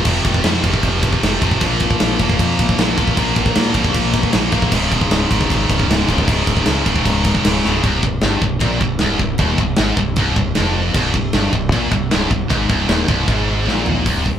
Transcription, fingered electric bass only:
0.05 0.20 F1 loud
0.25 0.40 F1 medium
0.45 0.59 F2 medium
0.64 0.79 F1 medium
0.84 1.13 F1 medium
1.23 1.37 F1 medium
1.42 1.56 F1 medium
1.62 1.76 A#1 loud
1.81 1.96 A#1 medium
2.02 2.16 A#1 medium
2.20 2.35 F1 loud
2.39 2.54 F2 loud
2.59 2.74 A#1 medium
2.79 2.93 A#1 loud
2.98 3.12 A#1 medium
3.17 3.32 A#1 medium
3.36 3.51 A#1 loud
3.58 3.72 A#2 medium
3.74 3.89 A#1 loud
3.95 4.24 A#1 loud
4.35 4.49 A#1 medium
4.53 4.67 A#1 medium
4.72 4.87 C#1 loud
4.92 5.06 C#1 medium
5.11 5.26 C#1 loud
5.31 5.46 G#1 medium
5.50 5.65 G#1 loud
5.69 5.84 C#1 medium
5.88 6.03 C#1 loud
6.09 6.23 C#1 loud
6.27 6.42 C#1 loud
6.47 6.62 C#1 medium
6.66 6.81 C#2 medium
6.86 7.01 C#1 loud
7.06 7.35 C#1 loud
7.45 7.60 C#1 loud
7.66 7.80 C#1 loud
7.84 8.02 C1 loud
8.03 8.21 C1 medium
8.23 8.41 G1 loud
8.42 8.60 C1 medium
8.61 8.80 A#1 loud
8.81 8.99 C1 medium
9.01 9.19 C1 medium
9.19 9.38 C1 medium
9.39 9.58 D#1 loud
9.59 9.77 C1 medium
9.79 9.96 G#1 medium
9.97 10.16 C1 medium
10.17 10.35 C1 loud
10.37 10.55 C1 medium
10.58 10.94 F1 loud
10.95 11.13 C1 loud
11.14 11.33 C1 medium
11.35 11.53 G1 loud
11.53 11.72 C1 medium
11.72 11.91 A#1 loud
11.92 12.11 C1 medium
12.14 12.30 C1 loud
12.30 12.49 C1 medium
12.50 12.69 G#1 medium
12.70 12.89 C1 medium
12.89 13.08 D#1 loud
13.09 13.27 C1 medium
13.28 13.65 G#1 medium
13.67 14.04 A#1 medium
14.06 14.25 C1 medium
14.26 14.38 C1 medium

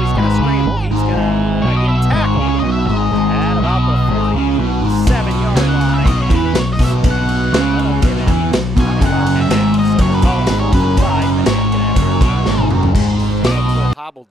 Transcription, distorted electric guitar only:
0.00 0.16 B2 loud
0.18 0.40 G#2 loud
0.42 0.65 C#3 loud
0.67 0.85 G#2 medium
0.91 1.14 G#2 loud
1.15 1.63 G#2 loud
1.65 2.12 B2 loud
2.14 2.37 G#2 loud
2.39 2.62 C#3 loud
2.64 2.86 B2 loud
2.89 3.11 G#2 medium
3.12 3.60 G#2 loud
3.62 4.09 B2 loud
4.10 4.33 G#2 loud
4.35 4.58 C#3 loud
4.59 4.83 B2 loud
4.82 5.06 G#2 loud
5.06 5.55 B2 loud
5.57 6.04 C#3 medium
6.04 6.29 B2 medium
6.30 6.53 E3 loud
6.54 6.74 B2 medium
6.79 7.02 B2 loud
7.03 7.52 B2 loud
7.53 8.02 C#3 loud
8.03 8.27 B2 loud
8.27 8.51 E3 loud
8.52 8.72 B2 medium
8.76 9.00 B2 loud
8.99 9.49 F#2 medium
9.50 9.99 G#2 loud
9.99 10.23 F#2 loud
10.23 10.48 B2 loud
10.49 10.73 G#2 loud
10.74 10.97 F#2 loud
10.99 11.46 F#2 loud
11.47 11.95 G#2 loud
11.97 12.21 F#2 loud
12.21 12.45 B2 loud
12.46 12.69 G#2 loud
12.70 12.94 F#2 loud
12.94 13.43 G#2 medium
13.43 13.92 B2 loud

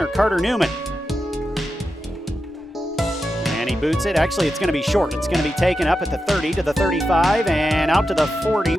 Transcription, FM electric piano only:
0.00 1.06 B3 medium
0.00 1.06 C#4 medium
0.00 1.06 A4 medium
1.10 2.72 D4 medium
1.10 2.72 E4 medium
1.10 2.72 G#4 medium
2.75 2.98 D4 medium
2.75 2.99 E4 medium
2.75 2.99 G#4 medium
2.98 4.84 C#4 medium
2.98 4.84 A4 medium
2.98 4.84 B4 medium
4.87 6.73 D4 medium
4.87 6.73 A4 medium
4.87 6.73 B4 medium
6.76 8.62 C#4 medium
6.76 8.62 A4 medium
6.76 8.62 B4 medium
8.66 8.76 D4 medium
8.66 8.76 F#4 medium
8.66 8.76 B4 medium

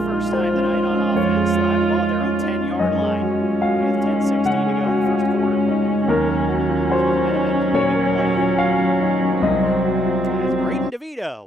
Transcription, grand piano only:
0.00 1.12 A#1 soft
0.00 0.24 F4 soft
0.00 1.36 G#4 soft
0.00 0.29 A#4 medium
0.11 0.32 D#4 soft
0.32 0.66 F4 soft
0.32 1.12 C5 medium
0.54 0.87 C#4 soft
0.74 0.95 D#4 soft
0.95 1.28 C#4 soft
1.15 1.48 F2 soft
1.15 2.76 C#5 medium
1.36 1.69 G#4 soft
1.57 1.90 F4 soft
1.77 1.98 D#4 soft
1.98 2.31 F4 soft
2.19 2.52 C#4 soft
2.40 2.60 D#4 soft
2.61 2.81 C#4 soft
2.79 4.41 F#2 soft
2.79 3.58 D#5 medium
3.01 3.34 G#4 soft
3.21 3.54 F#4 soft
3.42 3.62 F4 soft
3.62 3.95 F#4 soft
3.62 4.41 F5 medium
3.83 4.16 C#4 soft
4.04 4.24 D#4 soft
4.24 4.58 C#4 soft
4.45 4.78 C#3 soft
4.45 6.05 F#5 medium
4.66 4.99 G#4 soft
4.86 5.19 F#4 soft
5.06 5.27 F4 soft
5.26 5.59 F#4 soft
5.46 5.80 C#4 soft
5.68 5.88 D#4 soft
5.88 6.09 C#4 soft
6.08 7.69 D#2 medium
6.08 6.27 A#4 medium
6.28 6.62 A#4 soft
6.48 6.82 F#4 soft
6.69 6.90 F4 soft
6.90 7.23 F#4 soft
6.90 7.70 C5 medium
7.11 7.44 C#4 soft
7.31 7.52 D#4 soft
7.53 7.86 C#4 soft
7.73 8.07 A#2 soft
7.73 8.54 C#5 medium
7.95 8.28 A#4 soft
8.15 8.48 F#4 soft
8.36 8.57 F4 soft
8.57 8.91 F#4 soft
8.57 9.39 F5 medium
8.78 9.12 C#4 soft
8.99 9.20 D#4 soft
9.21 9.42 C#4 soft
9.42 10.91 C2 soft
9.42 10.91 D#5 medium
9.63 9.97 C5 soft
9.85 10.19 F#4 soft
10.06 10.28 F4 soft
10.28 10.63 F#4 soft
10.49 10.85 C4 soft
10.71 10.91 C#4 soft

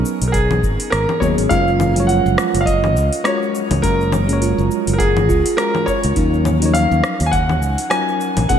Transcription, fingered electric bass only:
0.22 0.63 B1 medium
0.63 0.76 G#1 medium
0.93 1.05 G#1 medium
1.22 1.34 D#2 medium
1.38 1.48 G#1 medium
1.51 2.20 F#1 medium
2.26 2.35 F#1 medium
2.55 2.96 F#1 medium
2.96 3.09 C#2 medium
3.71 3.81 C#2 medium
3.84 4.53 F#1 loud
4.58 4.68 F#1 medium
4.88 5.30 F#1 medium
5.30 5.42 C#2 medium
6.04 6.14 C#2 medium
6.17 6.86 D#2 loud
6.91 7.01 D#2 medium
7.21 7.62 D#2 loud
7.62 7.75 C#2 medium
8.37 8.47 A#1 medium
8.50 8.59 B1 loud

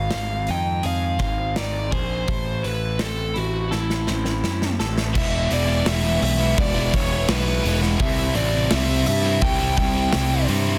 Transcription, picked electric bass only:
0.14 0.48 G#1 medium
0.49 0.83 F2 medium
0.84 1.19 F2 medium
1.20 1.55 G#1 medium
1.57 1.91 G#1 medium
1.93 2.27 A#1 medium
2.28 2.63 A1 medium
2.65 2.99 A1 medium
3.02 3.35 A1 medium
3.36 3.71 A1 medium
3.73 4.07 A1 medium
4.09 4.43 A1 medium
4.44 4.78 F#2 medium
4.80 5.14 A1 medium
5.16 5.47 E1 loud
5.51 5.82 E1 medium
5.86 6.18 E1 medium
6.22 6.53 B1 medium
6.58 6.89 E1 medium
6.94 7.25 E1 medium
7.28 7.60 B1 medium
7.64 7.96 E1 medium
8.00 8.32 C2 loud
8.35 8.67 A1 medium
8.72 9.03 C2 medium
9.08 9.39 G2 medium
9.42 9.74 C2 medium
9.78 10.09 C2 loud
10.15 10.46 C2 loud
10.49 10.79 G2 medium

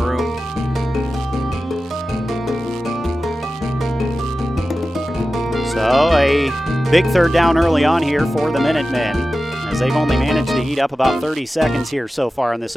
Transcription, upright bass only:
0.00 0.52 D#2 medium
0.56 1.46 C2 medium
1.51 2.05 F2 medium
2.08 2.98 A#1 medium
3.04 3.58 D#2 medium
3.61 4.51 C2 medium
4.57 5.10 F2 medium
5.14 6.04 A#1 medium
6.09 6.63 D#2 medium
6.66 7.56 C2 medium
7.61 8.15 F2 medium
8.18 9.08 A#1 medium
9.14 9.67 D#2 loud
9.71 10.06 C2 medium
10.09 10.23 C2 loud
10.29 10.43 C2 loud
10.47 10.61 C2 loud
11.04 11.19 F2 medium
11.61 11.79 A#1 loud

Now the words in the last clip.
room. So a big third down early on here for the Minutemen, as they've only managed to eat up about 30 seconds here so far in this